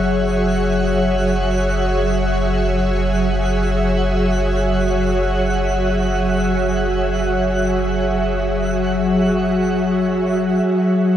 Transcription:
Already playing: F#1 F#3 F#4 G#4 C#5 E5 F#5
10.66 C#6

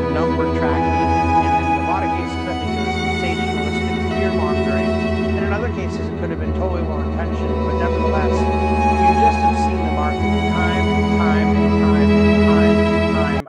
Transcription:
Already playing: E2 B3 E4 B4
0.73 G#5
2.19 F#5
2.66 E2 A3 F#4
4.10 E5
6.43 D#2 A3 F#4
7.35 B4
8.37 G#5
9.76 F#5
10.20 E2 G#3 E4
11.58 E5

